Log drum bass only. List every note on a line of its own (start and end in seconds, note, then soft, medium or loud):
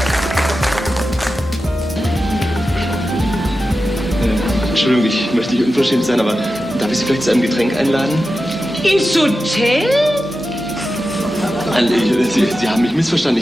0.00 0.31 C2 loud
0.35 0.70 D2 medium
0.87 1.09 C2 medium
1.12 1.35 B1 loud
1.38 1.61 D2 medium
1.64 2.00 D#2 loud
2.04 2.37 D#2 loud
2.41 2.64 D#2 loud
2.68 3.09 F2 loud
3.07 3.41 G2 loud
3.45 3.68 G1 loud
3.71 4.07 G1 loud
4.11 4.44 G1 loud
4.49 4.71 A1 loud